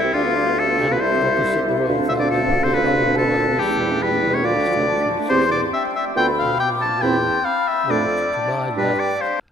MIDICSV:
0, 0, Header, 1, 6, 480
1, 0, Start_track
1, 0, Tempo, 431034
1, 157, Time_signature, 4, 2, 24, 8
1, 10466, End_track
2, 0, Start_track
2, 0, Title_t, "Flute"
2, 0, Program_c, 0, 73
2, 0, Note_on_c, 0, 76, 71
2, 135, Note_off_c, 0, 76, 0
2, 166, Note_on_c, 0, 77, 71
2, 1110, Note_off_c, 0, 77, 0
2, 1131, Note_on_c, 0, 76, 69
2, 2084, Note_on_c, 0, 77, 70
2, 2100, Note_off_c, 0, 76, 0
2, 3515, Note_on_c, 0, 81, 69
2, 3532, Note_off_c, 0, 77, 0
2, 4206, Note_off_c, 0, 81, 0
2, 4472, Note_on_c, 0, 79, 62
2, 4946, Note_on_c, 0, 77, 62
2, 4963, Note_off_c, 0, 79, 0
2, 5421, Note_off_c, 0, 77, 0
2, 5427, Note_on_c, 0, 81, 63
2, 5904, Note_on_c, 0, 84, 72
2, 5921, Note_off_c, 0, 81, 0
2, 6381, Note_off_c, 0, 84, 0
2, 6394, Note_on_c, 0, 79, 56
2, 6857, Note_off_c, 0, 79, 0
2, 6872, Note_on_c, 0, 83, 64
2, 7350, Note_on_c, 0, 86, 67
2, 7367, Note_off_c, 0, 83, 0
2, 7819, Note_off_c, 0, 86, 0
2, 7826, Note_on_c, 0, 84, 68
2, 8301, Note_on_c, 0, 83, 64
2, 8318, Note_off_c, 0, 84, 0
2, 8957, Note_off_c, 0, 83, 0
2, 9273, Note_on_c, 0, 81, 59
2, 9722, Note_off_c, 0, 81, 0
2, 9770, Note_on_c, 0, 79, 57
2, 10230, Note_off_c, 0, 79, 0
2, 10237, Note_on_c, 0, 77, 47
2, 10466, Note_off_c, 0, 77, 0
2, 10466, End_track
3, 0, Start_track
3, 0, Title_t, "Oboe"
3, 0, Program_c, 1, 68
3, 0, Note_on_c, 1, 64, 77
3, 150, Note_on_c, 1, 65, 76
3, 167, Note_off_c, 1, 64, 0
3, 660, Note_on_c, 1, 69, 83
3, 677, Note_off_c, 1, 65, 0
3, 1026, Note_on_c, 1, 71, 65
3, 1043, Note_off_c, 1, 69, 0
3, 1122, Note_on_c, 1, 72, 86
3, 1139, Note_off_c, 1, 71, 0
3, 1843, Note_off_c, 1, 72, 0
3, 2326, Note_on_c, 1, 76, 81
3, 2379, Note_off_c, 1, 76, 0
3, 2449, Note_on_c, 1, 74, 68
3, 2559, Note_off_c, 1, 74, 0
3, 2566, Note_on_c, 1, 69, 76
3, 2939, Note_on_c, 1, 72, 75
3, 2956, Note_off_c, 1, 69, 0
3, 3059, Note_on_c, 1, 71, 87
3, 3076, Note_off_c, 1, 72, 0
3, 3524, Note_off_c, 1, 71, 0
3, 3539, Note_on_c, 1, 69, 77
3, 3997, Note_on_c, 1, 67, 72
3, 4014, Note_off_c, 1, 69, 0
3, 4479, Note_on_c, 1, 71, 82
3, 4496, Note_off_c, 1, 67, 0
3, 4837, Note_on_c, 1, 73, 67
3, 4854, Note_off_c, 1, 71, 0
3, 4954, Note_on_c, 1, 74, 88
3, 4970, Note_off_c, 1, 73, 0
3, 5670, Note_off_c, 1, 74, 0
3, 5894, Note_on_c, 1, 72, 81
3, 6121, Note_off_c, 1, 72, 0
3, 6139, Note_on_c, 1, 74, 66
3, 6248, Note_off_c, 1, 74, 0
3, 6384, Note_on_c, 1, 76, 71
3, 6491, Note_off_c, 1, 76, 0
3, 6636, Note_on_c, 1, 76, 72
3, 6741, Note_off_c, 1, 76, 0
3, 6871, Note_on_c, 1, 79, 89
3, 6976, Note_off_c, 1, 79, 0
3, 7114, Note_on_c, 1, 77, 73
3, 7342, Note_off_c, 1, 77, 0
3, 7350, Note_on_c, 1, 79, 77
3, 7456, Note_off_c, 1, 79, 0
3, 7586, Note_on_c, 1, 81, 76
3, 7814, Note_on_c, 1, 79, 82
3, 7831, Note_off_c, 1, 81, 0
3, 8295, Note_on_c, 1, 77, 73
3, 8311, Note_off_c, 1, 79, 0
3, 8551, Note_on_c, 1, 76, 71
3, 8567, Note_off_c, 1, 77, 0
3, 8800, Note_on_c, 1, 74, 68
3, 8817, Note_off_c, 1, 76, 0
3, 9517, Note_off_c, 1, 74, 0
3, 9774, Note_on_c, 1, 71, 70
3, 10015, Note_on_c, 1, 74, 68
3, 10031, Note_off_c, 1, 71, 0
3, 10254, Note_on_c, 1, 72, 67
3, 10270, Note_off_c, 1, 74, 0
3, 10466, Note_off_c, 1, 72, 0
3, 10466, End_track
4, 0, Start_track
4, 0, Title_t, "Clarinet"
4, 0, Program_c, 2, 71
4, 54, Note_on_c, 2, 67, 51
4, 157, Note_off_c, 2, 67, 0
4, 164, Note_on_c, 2, 67, 59
4, 288, Note_on_c, 2, 65, 48
4, 305, Note_off_c, 2, 67, 0
4, 413, Note_on_c, 2, 67, 53
4, 429, Note_off_c, 2, 65, 0
4, 538, Note_on_c, 2, 65, 51
4, 555, Note_off_c, 2, 67, 0
4, 651, Note_off_c, 2, 65, 0
4, 663, Note_on_c, 2, 67, 55
4, 786, Note_on_c, 2, 65, 45
4, 803, Note_off_c, 2, 67, 0
4, 901, Note_on_c, 2, 67, 53
4, 918, Note_off_c, 2, 65, 0
4, 1017, Note_on_c, 2, 65, 44
4, 1034, Note_off_c, 2, 67, 0
4, 1125, Note_off_c, 2, 65, 0
4, 1131, Note_on_c, 2, 64, 53
4, 1256, Note_on_c, 2, 67, 50
4, 1273, Note_off_c, 2, 64, 0
4, 1377, Note_on_c, 2, 64, 50
4, 1394, Note_off_c, 2, 67, 0
4, 1500, Note_on_c, 2, 67, 43
4, 1517, Note_off_c, 2, 64, 0
4, 1603, Note_off_c, 2, 67, 0
4, 1609, Note_on_c, 2, 64, 53
4, 1746, Note_on_c, 2, 67, 47
4, 1763, Note_off_c, 2, 64, 0
4, 1865, Note_on_c, 2, 64, 48
4, 1882, Note_off_c, 2, 67, 0
4, 1985, Note_on_c, 2, 67, 51
4, 2002, Note_off_c, 2, 64, 0
4, 2090, Note_off_c, 2, 67, 0
4, 2096, Note_on_c, 2, 65, 56
4, 2208, Note_on_c, 2, 62, 50
4, 2225, Note_off_c, 2, 65, 0
4, 2338, Note_on_c, 2, 65, 52
4, 2354, Note_off_c, 2, 62, 0
4, 2452, Note_on_c, 2, 62, 51
4, 2469, Note_off_c, 2, 65, 0
4, 2568, Note_off_c, 2, 62, 0
4, 2583, Note_on_c, 2, 65, 52
4, 2697, Note_on_c, 2, 62, 48
4, 2713, Note_off_c, 2, 65, 0
4, 2821, Note_on_c, 2, 65, 49
4, 2838, Note_off_c, 2, 62, 0
4, 2929, Note_on_c, 2, 62, 44
4, 2945, Note_off_c, 2, 65, 0
4, 3030, Note_off_c, 2, 62, 0
4, 3037, Note_on_c, 2, 65, 56
4, 3162, Note_on_c, 2, 62, 45
4, 3179, Note_off_c, 2, 65, 0
4, 3287, Note_on_c, 2, 65, 52
4, 3304, Note_off_c, 2, 62, 0
4, 3400, Note_on_c, 2, 62, 44
4, 3417, Note_off_c, 2, 65, 0
4, 3517, Note_off_c, 2, 62, 0
4, 3532, Note_on_c, 2, 65, 47
4, 3638, Note_on_c, 2, 62, 47
4, 3654, Note_off_c, 2, 65, 0
4, 3758, Note_on_c, 2, 65, 47
4, 3774, Note_off_c, 2, 62, 0
4, 3865, Note_on_c, 2, 62, 50
4, 3882, Note_off_c, 2, 65, 0
4, 3989, Note_off_c, 2, 62, 0
4, 4004, Note_on_c, 2, 64, 59
4, 4121, Note_on_c, 2, 61, 46
4, 4138, Note_off_c, 2, 64, 0
4, 4231, Note_on_c, 2, 64, 52
4, 4248, Note_off_c, 2, 61, 0
4, 4352, Note_on_c, 2, 61, 51
4, 4369, Note_off_c, 2, 64, 0
4, 4458, Note_off_c, 2, 61, 0
4, 4465, Note_on_c, 2, 64, 52
4, 4582, Note_on_c, 2, 61, 50
4, 4599, Note_off_c, 2, 64, 0
4, 4706, Note_on_c, 2, 64, 50
4, 4723, Note_off_c, 2, 61, 0
4, 4827, Note_on_c, 2, 61, 43
4, 4844, Note_off_c, 2, 64, 0
4, 4940, Note_off_c, 2, 61, 0
4, 4946, Note_on_c, 2, 65, 54
4, 5070, Note_on_c, 2, 62, 46
4, 5086, Note_off_c, 2, 65, 0
4, 5203, Note_on_c, 2, 65, 51
4, 5219, Note_off_c, 2, 62, 0
4, 5319, Note_on_c, 2, 62, 47
4, 5336, Note_off_c, 2, 65, 0
4, 5427, Note_off_c, 2, 62, 0
4, 5434, Note_on_c, 2, 65, 49
4, 5565, Note_on_c, 2, 62, 45
4, 5582, Note_off_c, 2, 65, 0
4, 5677, Note_on_c, 2, 65, 45
4, 5693, Note_off_c, 2, 62, 0
4, 5783, Note_on_c, 2, 62, 51
4, 5800, Note_off_c, 2, 65, 0
4, 5898, Note_off_c, 2, 62, 0
4, 5905, Note_on_c, 2, 67, 63
4, 6071, Note_off_c, 2, 67, 0
4, 6856, Note_on_c, 2, 65, 60
4, 7024, Note_off_c, 2, 65, 0
4, 7822, Note_on_c, 2, 64, 59
4, 7988, Note_off_c, 2, 64, 0
4, 8786, Note_on_c, 2, 62, 56
4, 8953, Note_off_c, 2, 62, 0
4, 9753, Note_on_c, 2, 62, 57
4, 9923, Note_off_c, 2, 62, 0
4, 10466, End_track
5, 0, Start_track
5, 0, Title_t, "French horn"
5, 0, Program_c, 3, 60
5, 44, Note_on_c, 3, 60, 51
5, 155, Note_off_c, 3, 60, 0
5, 162, Note_on_c, 3, 62, 64
5, 271, Note_on_c, 3, 59, 50
5, 288, Note_off_c, 3, 62, 0
5, 393, Note_on_c, 3, 62, 49
5, 409, Note_off_c, 3, 59, 0
5, 508, Note_on_c, 3, 59, 45
5, 525, Note_off_c, 3, 62, 0
5, 630, Note_off_c, 3, 59, 0
5, 637, Note_on_c, 3, 62, 48
5, 751, Note_on_c, 3, 59, 50
5, 768, Note_off_c, 3, 62, 0
5, 869, Note_on_c, 3, 62, 47
5, 885, Note_off_c, 3, 59, 0
5, 995, Note_on_c, 3, 59, 51
5, 1012, Note_off_c, 3, 62, 0
5, 1113, Note_off_c, 3, 59, 0
5, 1119, Note_on_c, 3, 55, 55
5, 1256, Note_on_c, 3, 60, 50
5, 1273, Note_off_c, 3, 55, 0
5, 1375, Note_on_c, 3, 55, 51
5, 1391, Note_off_c, 3, 60, 0
5, 1496, Note_on_c, 3, 60, 48
5, 1513, Note_off_c, 3, 55, 0
5, 1601, Note_off_c, 3, 60, 0
5, 1607, Note_on_c, 3, 55, 48
5, 1729, Note_on_c, 3, 60, 47
5, 1746, Note_off_c, 3, 55, 0
5, 1851, Note_on_c, 3, 55, 46
5, 1868, Note_off_c, 3, 60, 0
5, 1974, Note_on_c, 3, 60, 50
5, 1990, Note_off_c, 3, 55, 0
5, 2088, Note_off_c, 3, 60, 0
5, 2100, Note_on_c, 3, 62, 55
5, 2201, Note_on_c, 3, 60, 45
5, 2217, Note_off_c, 3, 62, 0
5, 2327, Note_on_c, 3, 62, 49
5, 2343, Note_off_c, 3, 60, 0
5, 2443, Note_on_c, 3, 60, 46
5, 2459, Note_off_c, 3, 62, 0
5, 2559, Note_off_c, 3, 60, 0
5, 2566, Note_on_c, 3, 62, 47
5, 2688, Note_on_c, 3, 60, 48
5, 2705, Note_off_c, 3, 62, 0
5, 2809, Note_on_c, 3, 62, 51
5, 2825, Note_off_c, 3, 60, 0
5, 2920, Note_on_c, 3, 60, 46
5, 2937, Note_off_c, 3, 62, 0
5, 3032, Note_off_c, 3, 60, 0
5, 3039, Note_on_c, 3, 62, 51
5, 3151, Note_on_c, 3, 60, 45
5, 3168, Note_off_c, 3, 62, 0
5, 3270, Note_on_c, 3, 62, 48
5, 3286, Note_off_c, 3, 60, 0
5, 3387, Note_on_c, 3, 60, 49
5, 3404, Note_off_c, 3, 62, 0
5, 3499, Note_off_c, 3, 60, 0
5, 3506, Note_on_c, 3, 62, 50
5, 3620, Note_on_c, 3, 60, 47
5, 3636, Note_off_c, 3, 62, 0
5, 3743, Note_on_c, 3, 62, 51
5, 3760, Note_off_c, 3, 60, 0
5, 3870, Note_on_c, 3, 60, 45
5, 3887, Note_off_c, 3, 62, 0
5, 3986, Note_off_c, 3, 60, 0
5, 3993, Note_on_c, 3, 55, 55
5, 4109, Note_on_c, 3, 57, 50
5, 4126, Note_off_c, 3, 55, 0
5, 4236, Note_on_c, 3, 55, 52
5, 4252, Note_off_c, 3, 57, 0
5, 4352, Note_on_c, 3, 57, 43
5, 4369, Note_off_c, 3, 55, 0
5, 4470, Note_off_c, 3, 57, 0
5, 4475, Note_on_c, 3, 55, 51
5, 4588, Note_on_c, 3, 57, 48
5, 4605, Note_off_c, 3, 55, 0
5, 4685, Note_on_c, 3, 55, 49
5, 4702, Note_off_c, 3, 57, 0
5, 4824, Note_on_c, 3, 57, 46
5, 4841, Note_off_c, 3, 55, 0
5, 4942, Note_off_c, 3, 57, 0
5, 4949, Note_on_c, 3, 53, 50
5, 5064, Note_on_c, 3, 57, 48
5, 5080, Note_off_c, 3, 53, 0
5, 5192, Note_on_c, 3, 53, 52
5, 5209, Note_off_c, 3, 57, 0
5, 5311, Note_on_c, 3, 57, 47
5, 5328, Note_off_c, 3, 53, 0
5, 5425, Note_off_c, 3, 57, 0
5, 5431, Note_on_c, 3, 53, 47
5, 5547, Note_on_c, 3, 57, 43
5, 5563, Note_off_c, 3, 53, 0
5, 5654, Note_on_c, 3, 53, 48
5, 5671, Note_off_c, 3, 57, 0
5, 5771, Note_on_c, 3, 57, 44
5, 5788, Note_off_c, 3, 53, 0
5, 5891, Note_off_c, 3, 57, 0
5, 5897, Note_on_c, 3, 60, 67
5, 6066, Note_off_c, 3, 60, 0
5, 6857, Note_on_c, 3, 59, 55
5, 7025, Note_off_c, 3, 59, 0
5, 7828, Note_on_c, 3, 60, 60
5, 7992, Note_off_c, 3, 60, 0
5, 8792, Note_on_c, 3, 57, 54
5, 8957, Note_off_c, 3, 57, 0
5, 9772, Note_on_c, 3, 55, 56
5, 9935, Note_off_c, 3, 55, 0
5, 10466, End_track
6, 0, Start_track
6, 0, Title_t, "Bassoon"
6, 0, Program_c, 4, 70
6, 0, Note_on_c, 4, 36, 72
6, 115, Note_off_c, 4, 36, 0
6, 151, Note_on_c, 4, 38, 62
6, 1126, Note_on_c, 4, 36, 61
6, 1142, Note_off_c, 4, 38, 0
6, 2084, Note_off_c, 4, 36, 0
6, 2094, Note_on_c, 4, 38, 65
6, 3989, Note_on_c, 4, 40, 64
6, 4006, Note_off_c, 4, 38, 0
6, 4946, Note_on_c, 4, 38, 60
6, 4963, Note_off_c, 4, 40, 0
6, 5714, Note_off_c, 4, 38, 0
6, 5903, Note_on_c, 4, 40, 65
6, 6301, Note_off_c, 4, 40, 0
6, 6864, Note_on_c, 4, 38, 66
6, 7261, Note_off_c, 4, 38, 0
6, 7820, Note_on_c, 4, 40, 59
6, 8220, Note_off_c, 4, 40, 0
6, 8797, Note_on_c, 4, 41, 58
6, 9192, Note_off_c, 4, 41, 0
6, 9765, Note_on_c, 4, 43, 60
6, 10164, Note_off_c, 4, 43, 0
6, 10466, End_track
0, 0, End_of_file